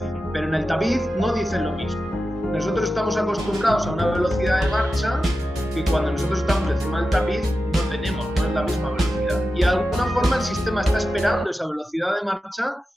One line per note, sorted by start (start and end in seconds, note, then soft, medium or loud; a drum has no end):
0.00 0.18 F1 medium
0.00 4.59 C3 medium
0.00 2.10 F3 medium
0.00 0.24 G#3 medium
0.00 0.25 C4 medium
0.00 0.25 F4 medium
0.00 0.57 G#4 medium
0.00 2.10 G#4 medium
0.00 0.58 D#5 medium
0.24 0.49 F1 medium
0.24 0.51 G#3 medium
0.24 0.52 C4 medium
0.24 0.52 F4 medium
0.24 0.52 A#4 medium
0.55 0.81 F#1 medium
0.55 0.83 G#3 medium
0.55 0.83 C4 medium
0.55 0.83 F4 soft
0.55 0.83 G#4 medium
0.55 0.90 C#5 loud
0.87 1.12 F1 medium
0.87 1.14 G#3 medium
0.87 1.14 C4 medium
0.87 1.15 F4 medium
0.87 1.15 A#4 medium
0.87 1.21 C5 medium
1.18 1.44 F1 medium
1.18 1.46 G#3 medium
1.18 1.46 C4 medium
1.18 1.46 F4 medium
1.18 1.46 A#4 medium
1.18 1.81 F5 loud
1.49 1.75 F1 medium
1.49 1.77 G#3 medium
1.49 1.77 C4 medium
1.49 1.77 F4 medium
1.49 1.77 G#4 medium
1.80 2.07 F1 medium
1.80 2.08 G#3 medium
1.80 2.08 C4 medium
1.80 2.08 F4 medium
1.80 2.08 A#4 medium
1.80 2.10 D#5 medium
2.12 2.38 G#1 medium
2.12 3.02 G#2 medium
2.12 4.60 G#3 medium
2.12 2.39 G#3 medium
2.12 2.40 C4 medium
2.12 4.60 D#4 medium
2.12 2.39 D#4 medium
2.12 2.40 G#4 medium
2.12 2.28 G#4 medium
2.42 2.69 G#1 medium
2.42 2.70 G#3 medium
2.42 2.71 C4 medium
2.42 2.71 D#4 medium
2.42 2.71 F4 medium
2.42 2.77 C5 medium
2.74 3.06 G#1 medium
2.74 3.02 G#3 medium
2.74 3.01 C4 soft
2.74 3.02 D#4 medium
2.74 3.02 F#4 medium
2.74 3.41 A#4 medium
3.05 3.31 F#1 medium
3.05 3.33 G#3 medium
3.05 3.33 C4 medium
3.05 3.33 D#4 soft
3.05 3.33 G#4 medium
3.37 3.63 G#1 medium
3.37 3.64 G#3 medium
3.37 3.64 C4 medium
3.37 3.64 D#4 medium
3.37 3.65 F#4 medium
3.37 4.00 G#4 medium
3.37 snare soft
3.52 snare soft
3.68 3.94 G#1 medium
3.68 3.96 G#3 medium
3.68 3.96 C4 medium
3.68 3.96 D#4 soft
3.68 3.96 F4 medium
3.68 high tom medium
3.84 high tom medium
3.99 4.25 G#1 medium
3.99 4.27 G#3 medium
3.99 4.27 C4 medium
3.99 4.27 D#4 medium
3.99 4.28 F#4 medium
3.99 4.65 C5 medium
3.99 mid tom medium
4.15 mid tom medium
4.30 4.57 G#1 medium
4.30 4.58 G#3 medium
4.30 4.58 C4 medium
4.30 4.58 D#4 medium
4.30 4.58 G#4 medium
4.30 floor tom medium
4.47 floor tom medium
4.61 4.87 C#2 medium
4.61 5.22 C#3 medium
4.61 5.52 C#3 medium
4.61 5.23 F3 medium
4.61 5.24 G#3 medium
4.61 4.90 G#3 medium
4.61 9.58 G#3 medium
4.61 7.10 C#4 medium
4.61 5.23 C#4 medium
4.61 4.90 C#4 medium
4.61 4.90 F4 medium
4.61 7.10 F4 medium
4.61 5.24 F4 medium
4.61 4.90 G#4 medium
4.61 4.95 C#5 loud
4.61 kick medium
4.61 crash medium
4.93 5.19 C#2 medium
4.93 5.21 G#3 medium
4.93 5.21 C#4 medium
4.93 5.21 F4 soft
4.93 5.21 A#4 medium
4.93 5.89 D#5 loud
4.93 closed hi-hat medium
4.93 floor tom medium
5.23 5.50 C#2 medium
5.23 5.55 C#3 medium
5.23 5.56 F3 medium
5.23 5.52 G#3 medium
5.23 5.55 G#3 medium
5.23 5.52 C#4 medium
5.23 5.54 C#4 medium
5.23 5.52 F4 medium
5.23 5.53 F4 medium
5.23 5.52 A#4 medium
5.23 kick medium
5.23 snare loud
5.23 closed hi-hat medium
5.39 closed hi-hat soft
5.54 5.81 C2 medium
5.54 5.83 G#3 medium
5.54 5.86 G#3 soft
5.54 5.86 C#4 medium
5.54 5.84 C#4 medium
5.54 5.86 F4 medium
5.54 5.84 F4 soft
5.54 5.84 G#4 medium
5.54 closed hi-hat medium
5.54 floor tom medium
5.71 closed hi-hat soft
5.86 6.12 C#2 medium
5.86 6.18 F3 medium
5.86 6.18 G#3 medium
5.86 6.14 G#3 medium
5.86 6.15 C#4 medium
5.86 6.17 C#4 medium
5.86 6.15 F4 medium
5.86 6.16 F4 medium
5.86 6.15 G#4 loud
5.86 6.18 C#5 medium
5.86 kick loud
5.86 closed hi-hat medium
6.17 6.44 C#2 medium
6.17 6.46 G#3 medium
6.17 6.48 G#3 soft
6.17 6.49 C#4 soft
6.17 6.46 C#4 medium
6.17 6.49 F4 soft
6.17 6.46 F4 medium
6.17 6.46 A#4 medium
6.17 6.47 C#5 medium
6.17 closed hi-hat medium
6.49 6.75 C#2 medium
6.49 7.11 C#3 medium
6.49 7.11 F3 medium
6.49 7.11 G#3 medium
6.49 6.77 G#3 medium
6.49 7.12 C#4 medium
6.49 6.77 C#4 medium
6.49 7.12 F4 medium
6.49 6.78 F4 medium
6.49 6.78 G#4 medium
6.49 7.14 C#5 medium
6.49 kick loud
6.49 snare medium
6.49 closed hi-hat medium
6.65 floor tom medium
6.80 7.06 C#2 medium
6.80 7.08 G#3 medium
6.80 7.08 C#4 medium
6.80 7.08 F4 medium
6.80 7.08 A#4 medium
6.80 closed hi-hat medium
7.11 7.38 C2 medium
7.11 7.72 C3 medium
7.11 8.02 C3 medium
7.11 9.60 C3 medium
7.11 7.73 D#3 medium
7.11 7.74 G#3 medium
7.11 7.40 G#3 medium
7.11 7.74 C4 medium
7.11 7.40 C4 medium
7.11 9.59 D#4 medium
7.11 7.40 D#4 medium
7.11 7.74 G#4 loud
7.11 7.40 G#4 medium
7.11 7.45 C5 medium
7.11 kick medium
7.11 closed hi-hat medium
7.43 7.69 C2 medium
7.43 7.71 G#3 medium
7.43 7.71 C4 soft
7.43 7.71 D#4 medium
7.43 7.71 G#4 medium
7.43 8.39 A#4 medium
7.43 closed hi-hat medium
7.43 floor tom medium
7.74 8.00 C2 loud
7.74 8.05 C3 medium
7.74 8.05 D#3 medium
7.74 8.05 G#3 medium
7.74 8.02 G#3 medium
7.74 8.04 C4 medium
7.74 8.02 C4 medium
7.74 8.02 D#4 soft
7.74 8.03 G#4 medium
7.74 8.02 G#4 medium
7.74 kick loud
7.74 snare loud
7.74 closed hi-hat medium
8.04 8.31 A#1 medium
8.04 8.33 G#3 medium
8.04 8.35 G#3 medium
8.04 8.36 C4 soft
8.04 8.33 C4 soft
8.04 8.33 D#4 soft
8.04 8.36 G#4 medium
8.04 8.33 A#4 medium
8.04 closed hi-hat medium
8.04 floor tom medium
8.21 closed hi-hat soft
8.35 8.62 C2 medium
8.35 8.67 D#3 medium
8.35 8.67 G#3 medium
8.35 8.64 G#3 medium
8.35 8.67 C4 medium
8.35 8.64 C4 medium
8.35 8.65 D#4 medium
8.35 8.66 G#4 medium
8.35 8.65 G#4 medium
8.35 8.99 C5 medium
8.35 kick loud
8.35 closed hi-hat medium
8.67 8.93 C2 medium
8.67 8.95 G#3 medium
8.67 8.98 G#3 soft
8.67 8.98 C4 soft
8.67 8.95 C4 medium
8.67 8.96 D#4 medium
8.67 8.96 F#4 medium
8.67 8.98 G#4 medium
8.67 closed hi-hat medium
8.98 9.25 C2 medium
8.98 9.60 C3 medium
8.98 9.61 D#3 loud
8.98 9.61 G#3 medium
8.98 9.27 G#3 medium
8.98 9.61 C4 loud
8.98 9.27 C4 medium
8.98 9.27 D#4 medium
8.98 9.62 G#4 loud
8.98 9.27 G#4 medium
8.98 9.58 C5 medium
8.98 kick loud
8.98 snare medium
8.98 closed hi-hat medium
9.15 floor tom medium
9.30 9.56 C2 medium
9.30 9.58 G#3 medium
9.30 9.58 C4 medium
9.30 9.58 D#4 medium
9.30 9.58 F#4 medium
9.30 closed hi-hat medium
9.61 9.87 F1 medium
9.61 10.22 F2 medium
9.61 10.23 C3 medium
9.61 11.48 C3 medium
9.61 11.48 F3 medium
9.61 10.24 F3 medium
9.61 10.23 G#3 medium
9.61 9.89 G#3 medium
9.61 10.24 C4 medium
9.61 9.89 C4 medium
9.61 9.90 F4 medium
9.61 11.48 G#4 medium
9.61 10.24 G#4 medium
9.61 9.90 G#4 medium
9.61 9.91 C#5 loud
9.61 kick medium
9.61 closed hi-hat medium
9.92 10.18 F1 loud
9.92 10.20 G#3 medium
9.92 10.20 C4 medium
9.92 10.21 F4 medium
9.92 10.21 A#4 medium
9.92 10.89 D#5 loud
9.92 closed hi-hat medium
9.92 floor tom medium
10.23 10.49 F1 loud
10.23 10.55 F2 medium
10.23 10.55 C3 medium
10.23 10.55 F3 medium
10.23 10.55 G#3 medium
10.23 10.52 G#3 medium
10.23 10.54 C4 medium
10.23 10.52 C4 medium
10.23 10.52 F4 medium
10.23 10.53 G#4 loud
10.23 10.52 G#4 medium
10.23 kick loud
10.23 snare loud
10.23 closed hi-hat medium
10.40 closed hi-hat soft
10.54 10.80 F#1 medium
10.54 10.84 F3 soft
10.54 10.85 G#3 soft
10.54 10.83 G#3 medium
10.54 10.85 C4 medium
10.54 10.83 C4 medium
10.54 10.83 F4 medium
10.54 10.86 G#4 medium
10.54 10.83 G#4 medium
10.54 closed hi-hat medium
10.54 floor tom medium
10.85 11.12 F1 medium
10.85 11.17 F3 medium
10.85 11.17 G#3 medium
10.85 11.14 G#3 medium
10.85 11.16 C4 medium
10.85 11.14 C4 medium
10.85 11.14 F4 medium
10.85 11.16 G#4 medium
10.85 11.15 G#4 loud
10.85 11.17 C#5 medium
10.85 kick loud
10.85 closed hi-hat medium
11.17 11.43 F1 medium
11.17 11.47 F3 soft
11.17 11.45 G#3 medium
11.17 11.48 G#3 soft
11.17 11.48 C4 medium
11.17 11.45 C4 medium
11.17 11.45 F4 medium
11.17 11.48 G#4 medium
11.17 11.46 G#4 medium
11.17 11.40 C#5 medium
11.17 closed hi-hat medium
11.43 11.48 D#5 medium